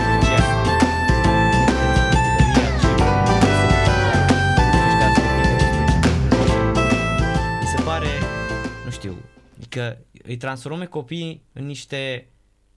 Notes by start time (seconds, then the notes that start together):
Already playing: A1 A2 A3 C4 E4 G4 A4 C5 A5
0.21 A1 E3 C4 A4 E5, kick, snare, closed hi-hat, tambourine
0.37 A3 G4 C5 G5, kick, closed hi-hat, tambourine, muted conga, low conga
0.65 E1 A5, snare, closed hi-hat, muted conga, low conga
0.81 snare, clap, closed hi-hat, tambourine, high conga
1.08 A#1 C4 E4 G4 A4 C5, kick, closed hi-hat, tambourine
1.18 high conga
1.24 A1 A2 C4 E4 G4 A4 C5 A5, kick, closed hi-hat, muted conga
1.52 B1, closed hi-hat, tambourine, muted conga
1.60 snare
1.68 C2 C4 E4 G4 A4 C5 G5, snare, clap, closed hi-hat, tambourine, high conga
1.95 B1, kick, closed hi-hat, tambourine, low conga
2.12 A5, kick, closed hi-hat, tambourine, muted conga, low conga
2.24 closed hi-hat
2.38 C2, kick, snare, closed hi-hat, muted conga
2.55 snare, clap, closed hi-hat, tambourine, high conga
2.82 G#1 C4 E4 G4 A4 C5, kick, closed hi-hat, tambourine
2.92 high conga
2.98 G1 G2 B3 D4 F#4 G4 A#4, kick, closed hi-hat, tambourine
3.07 B4
3.26 A1 B3 G4 D5, closed hi-hat, tambourine, muted conga
3.35 snare
3.42 G1 G3 B3 D4 F#4 G4 A#4 B4 E5, snare, clap, closed hi-hat, tambourine, high conga
3.49 B4
3.69 G1 A3 F#4 A4, kick, snare, closed hi-hat, tambourine
3.85 F#3 G3 B4 G5, kick, closed hi-hat, tambourine, muted conga, low conga
4.13 F#1, snare, closed hi-hat, tambourine, muted conga, low conga
4.29 G5, snare, clap, closed hi-hat, tambourine, high conga
4.57 A#1 B3 D4 F#4 G4 B4 A5, kick, closed hi-hat, tambourine
4.67 high conga
4.73 A1 A2 C4 E4 G4 A4 C5, kick, closed hi-hat, tambourine
5.01 B1, closed hi-hat, tambourine, muted conga
5.16 C2 C4 E4 G4 A4 D5, snare, clap, closed hi-hat, tambourine, high conga
5.44 B1, kick, closed hi-hat, tambourine, low conga
5.59 C2, kick, closed hi-hat, tambourine, muted conga, low conga
5.73 D2, closed hi-hat
5.88 kick, snare, closed hi-hat, tambourine, muted conga
5.96 E2
6.04 snare, clap, tambourine, high conga
6.18 C2
6.31 A#1 C4 E4 G4 A4 C5, snare, tambourine
6.40 snare, high conga
6.47 A1 A2 E4 G4 A4 C5, kick, closed hi-hat, tambourine, muted conga
6.75 B1 E4 G4 A4 C5 E5, closed hi-hat, tambourine, muted conga
6.84 snare
6.91 A1, snare, clap, closed hi-hat, tambourine, high conga
7.18 A1 E4 G4 A4 B4 G5, kick, closed hi-hat, tambourine
7.25 C5
7.34 A5, kick, closed hi-hat, tambourine, muted conga, low conga
7.62 E1 A5, closed hi-hat, muted conga, low conga
7.77 D5, snare, clap, closed hi-hat, tambourine, high conga
8.05 G1 C5, kick, closed hi-hat, tambourine
8.15 high conga
8.21 A1 A2 E4 G4 A4 D5, kick, closed hi-hat, tambourine
8.49 B1 E4 G4 A4 C5, closed hi-hat, tambourine, muted conga
8.65 A1, snare, clap, closed hi-hat, tambourine, high conga
8.91 B1 E4 G4 A4 C5, kick, closed hi-hat, tambourine, low conga
9.09 kick, snare, tambourine, muted conga, low conga
9.36 C2, snare, tambourine, muted conga
9.44 snare
9.52 snare, clap, tambourine, high conga
9.80 A#1, snare, tambourine
9.88 snare, high conga